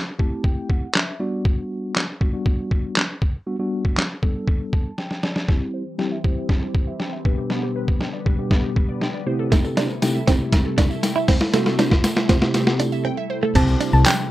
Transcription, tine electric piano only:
0.19 0.86 A3 medium
0.19 0.86 C4 medium
0.19 0.86 E4 medium
0.19 0.86 G4 loud
0.19 0.43 A5 medium
0.44 0.68 G5 medium
0.95 1.18 E5 medium
1.20 2.00 G3 medium
1.20 2.01 B3 medium
1.20 2.01 D4 medium
1.20 2.01 F#4 loud
1.20 1.43 D5 medium
2.20 2.29 G3 medium
2.20 2.29 B3 medium
2.20 2.29 D4 medium
2.20 2.29 F#4 loud
2.33 3.00 G3 medium
2.33 3.00 B3 medium
2.33 3.00 D4 medium
2.33 3.00 F#4 loud
3.46 3.55 G3 medium
3.46 3.55 B3 medium
3.46 3.55 D4 medium
3.46 3.55 F#4 medium
3.59 4.01 G3 medium
3.59 4.01 B3 medium
3.59 4.01 D4 medium
3.59 4.01 F#4 medium
4.22 4.89 G3 medium
4.22 4.89 B3 medium
4.22 4.89 D4 medium
4.22 4.89 A4 loud
4.73 4.96 A5 medium
4.98 5.22 G5 medium
5.23 5.47 D5 medium
5.48 5.82 G3 medium
5.48 5.82 C4 medium
5.48 5.82 E4 medium
5.48 5.82 G4 medium
5.98 6.15 G3 medium
5.98 6.15 C4 medium
5.98 6.16 E4 medium
5.98 6.16 G4 medium
6.24 6.91 G3 medium
6.24 6.91 C4 medium
6.24 6.91 E4 medium
6.24 6.91 G4 medium
7.25 8.06 B2 medium
7.25 8.06 G3 medium
7.25 8.06 B3 medium
7.25 8.06 D4 medium
7.25 8.06 G4 medium
8.26 8.34 B2 medium
8.26 8.34 G3 medium
8.26 8.34 B3 medium
8.26 8.34 D4 medium
8.26 8.34 G4 loud
8.38 9.05 B2 medium
8.38 9.05 G3 medium
8.38 9.05 B3 medium
8.38 9.05 D4 medium
8.38 9.05 G4 medium
9.26 9.87 C3 medium
9.26 9.87 A3 medium
9.26 9.87 C4 medium
9.26 9.87 E4 medium
9.26 9.87 G4 loud
10.02 10.19 C3 medium
10.02 10.19 A3 medium
10.02 10.19 C4 medium
10.02 10.19 E4 medium
10.02 10.19 G4 loud
10.27 10.94 C3 medium
10.27 10.94 A3 medium
10.27 10.94 C4 medium
10.27 10.94 E4 medium
10.27 10.94 G4 loud
11.53 12.03 C3 medium
11.53 12.04 A3 medium
11.53 12.04 C4 medium
11.53 12.04 E4 medium
11.53 12.04 F#4 loud
12.29 12.37 C3 medium
12.29 12.38 A3 medium
12.29 12.38 C4 medium
12.29 12.38 E4 medium
12.29 12.38 G4 loud
12.41 13.08 C3 medium
12.41 13.09 A3 medium
12.41 13.09 C4 medium
12.41 13.09 E4 medium
12.41 13.09 G4 loud
13.55 14.05 G3 medium
13.55 14.05 C4 medium
13.55 14.05 E4 medium
13.55 14.05 G4 medium
13.55 14.05 C5 medium

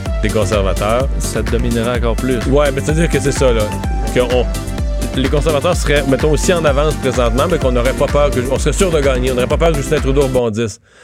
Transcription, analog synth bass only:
0.29 0.39 G1 medium
0.41 0.50 G1 medium
0.65 0.74 G2 medium
0.77 0.86 G1 medium
0.88 0.98 G1 medium
1.24 1.33 G1 medium
1.36 1.45 G1 medium
1.59 1.69 C2 medium
1.71 1.80 C2 loud
1.83 1.92 C2 medium
2.18 2.28 G1 loud
2.30 2.39 G1 medium
2.54 2.63 G1 medium
2.66 2.75 G1 medium
2.77 2.87 G1 medium
3.13 3.22 G1 loud
3.25 3.34 G1 medium
3.48 3.58 G1 medium
3.60 3.69 G2 loud
3.72 3.81 G1 medium
4.07 4.17 G1 medium
4.19 4.28 G1 medium
4.43 4.52 G2 medium
4.55 4.64 G1 medium
4.66 4.76 G1 medium
5.02 5.11 G1 medium
5.14 5.23 G1 medium
5.37 5.47 G1 medium
5.49 5.58 G2 loud
5.61 5.70 G1 medium
5.96 6.06 G1 medium
6.08 6.17 G1 medium
6.32 6.41 G1 medium
6.43 6.53 G1 loud
6.55 6.65 G1 medium
6.91 7.00 G1 medium
7.03 7.12 G1 medium
7.26 7.35 G1 medium
7.38 7.47 G2 loud
7.50 7.59 G1 medium
7.85 7.95 G1 medium
7.97 8.06 G1 medium
8.21 8.30 G2 medium
8.32 8.42 G1 loud
8.44 8.54 G1 medium
8.80 8.89 G1 loud
8.92 9.01 G1 medium
9.15 9.24 C2 medium
9.27 9.36 C2 loud
9.39 9.48 C2 medium
9.74 9.84 G1 medium
9.86 9.95 G1 medium
10.10 10.19 G1 medium
10.21 10.31 G1 medium
10.33 10.39 G1 medium

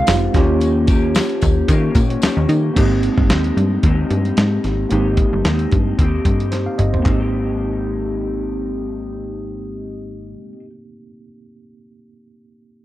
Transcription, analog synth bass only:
0.08 0.29 F1 medium
0.34 1.20 D#2 loud
1.43 1.64 D#2 medium
1.68 1.90 D#3 loud
1.95 2.17 A#2 medium
2.22 2.28 D#2 soft
2.37 2.47 D#2 medium
2.49 2.71 D#3 loud
2.76 3.10 G#1 loud
3.18 3.32 G1 medium
3.30 3.52 D#2 medium
3.57 3.78 G2 medium
3.83 4.05 D#2 loud
4.11 4.32 G2 medium
4.38 4.59 G#2 loud
4.64 4.86 G#1 medium
4.92 5.25 G#1 loud
5.33 5.43 G1 medium
5.46 5.67 D#2 medium
5.72 5.94 G2 medium
5.98 6.20 D#2 medium
6.25 6.68 G2 medium
6.79 7.01 G1 medium
7.05 10.36 G#1 medium

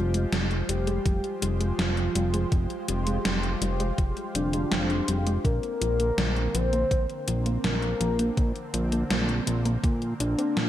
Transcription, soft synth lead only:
0.00 0.54 F4 loud
0.69 1.64 G4 loud
1.79 2.74 F4 loud
4.35 5.30 D4 loud
5.45 6.56 A#4 loud
6.55 7.50 C5 loud
7.64 8.59 A#4 loud
10.20 10.69 D4 loud

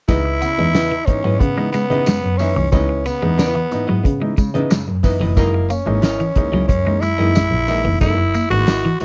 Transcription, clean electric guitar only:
0.25 muted clean electric guitar stroke soft
0.42 0.52 B3 medium
0.59 0.69 G#3 medium
0.91 1.02 E3 medium
1.08 muted clean electric guitar stroke soft
1.24 1.35 F#3 medium
1.41 muted clean electric guitar stroke soft
1.58 1.68 G#3 medium
1.74 1.84 G#3 medium
2.07 2.17 G#3 medium
2.40 muted clean electric guitar stroke soft
2.56 2.67 E3 medium
2.89 muted clean electric guitar stroke soft
3.06 3.16 B3 medium
3.22 3.33 G#3 medium
3.55 3.66 E3 medium
3.72 muted clean electric guitar stroke soft
3.89 3.99 F#3 medium
4.05 muted clean electric guitar stroke soft
4.22 4.32 G#3 medium
4.38 4.49 G#3 medium
4.71 4.82 G#3 medium
5.05 muted clean electric guitar stroke soft
5.21 5.31 E3 medium
5.54 muted clean electric guitar stroke soft
5.70 5.81 A#3 medium
5.87 5.98 G#3 medium
6.20 6.31 E3 medium
6.37 muted clean electric guitar stroke soft
6.53 6.64 F#3 medium
6.70 muted clean electric guitar stroke soft
6.87 6.97 G#3 medium
7.03 7.13 G#3 medium
7.36 7.46 G#3 medium
7.69 muted clean electric guitar stroke soft
7.85 7.96 E3 medium
8.18 muted clean electric guitar stroke soft
8.34 8.45 A#3 medium
8.51 8.62 G#3 medium
8.85 8.95 E3 medium

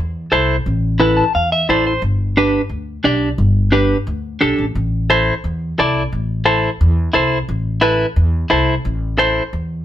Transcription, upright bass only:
0.00 0.25 E2 medium
0.32 0.59 C2 medium
0.66 1.20 A1 medium
1.35 1.62 E2 medium
1.69 1.96 A1 medium
2.02 2.57 G1 loud
2.69 2.97 D2 medium
3.04 3.31 B1 medium
3.38 3.93 G1 loud
4.07 4.34 D2 medium
4.41 4.56 B1 medium
4.58 4.74 A1 medium
4.75 5.30 A1 medium
5.44 5.71 E2 medium
5.79 6.05 C2 medium
6.12 6.67 A1 medium
6.81 7.08 E2 loud
7.15 7.41 C2 medium
7.49 8.03 A1 loud
8.16 8.43 E2 loud
8.51 8.78 C2 medium
8.85 9.39 A1 medium
9.53 9.80 E2 medium

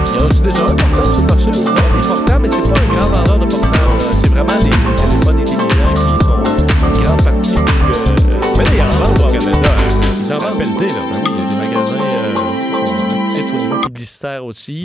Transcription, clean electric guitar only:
0.00 0.24 F#4 medium
0.00 0.25 C5 medium
0.00 0.25 D5 medium
0.55 0.68 F#4 loud
0.55 0.68 C5 loud
0.55 0.68 D5 loud
0.80 muted clean electric guitar stroke soft
0.92 1.11 F#4 medium
0.92 1.11 C5 medium
0.92 1.11 D5 medium
1.29 muted clean electric guitar stroke soft
1.66 1.78 F#4 loud
1.66 1.78 C5 medium
1.66 1.79 D5 loud
1.90 2.21 F#4 medium
1.90 2.21 C5 medium
1.90 2.22 D5 medium
2.51 2.64 G4 loud
2.51 2.65 A4 loud
2.51 2.65 C5 loud
2.76 muted clean electric guitar stroke soft
2.88 3.07 G4 medium
2.88 3.07 A4 medium
2.88 3.08 C5 medium
3.25 muted clean electric guitar stroke soft
3.62 3.74 G4 loud
3.62 3.75 A4 medium
3.62 3.75 D5 loud
3.87 4.18 G4 medium
3.87 4.18 A4 medium
3.87 4.18 B4 medium
4.48 4.61 G4 loud
4.48 4.61 A4 loud
4.48 4.62 B4 loud
4.72 muted clean electric guitar stroke soft
4.85 5.04 G4 medium
4.85 5.04 A4 medium
4.85 5.04 C5 medium
5.22 muted clean electric guitar stroke soft
5.58 5.71 G4 loud
5.58 5.71 A4 medium
5.58 5.72 C5 loud
5.83 5.95 G4 medium
5.83 5.96 A4 medium
5.83 5.95 C5 medium
5.95 6.36 F#4 medium
5.95 6.36 C5 medium
5.95 6.36 D5 loud
6.44 6.58 F#4 loud
6.44 6.58 C5 loud
6.44 6.58 E5 loud
6.69 muted clean electric guitar stroke soft
6.82 7.01 F#4 medium
6.82 7.01 C5 medium
6.82 7.01 D5 medium
7.18 muted clean electric guitar stroke soft
7.56 7.68 F#4 loud
7.56 7.68 C5 loud
7.56 7.69 D5 loud
7.80 8.11 F#4 medium
7.80 8.12 C5 medium
7.80 8.12 D5 medium
8.42 8.55 F#4 loud
8.42 8.55 A4 loud
8.42 8.55 B4 loud
8.67 muted clean electric guitar stroke soft
8.79 8.97 F#4 medium
8.79 8.98 A4 medium
8.79 8.98 B4 medium
9.16 muted clean electric guitar stroke soft
9.53 9.65 F#4 loud
9.53 9.65 A4 medium
9.53 9.65 B4 loud
9.77 10.08 F#4 medium
9.77 10.08 A4 medium
9.77 10.09 B4 medium
10.38 10.51 G4 medium
10.38 10.52 A4 medium
10.38 10.52 C5 loud
10.63 muted clean electric guitar stroke soft
10.76 11.07 G4 medium
10.76 11.07 A4 medium
10.76 11.07 B4 medium
11.37 muted clean electric guitar stroke soft
11.62 muted clean electric guitar stroke soft
11.74 11.86 G4 medium
11.74 11.87 A4 medium
11.74 11.87 C5 medium
11.99 12.17 G4 medium
11.99 12.18 A4 medium
11.99 12.18 C5 loud
12.35 12.48 G4 loud
12.35 12.48 A4 medium
12.35 12.49 C5 loud
12.60 muted clean electric guitar stroke soft
12.73 13.03 G4 medium
12.73 13.04 A4 medium
12.73 13.04 C5 medium
13.33 muted clean electric guitar stroke soft
13.58 muted clean electric guitar stroke soft
13.71 13.82 G4 medium
13.71 13.83 A4 medium
13.71 13.83 D5 medium
13.82 13.87 D4 medium
13.82 13.87 F#4 medium
13.82 13.87 C5 medium

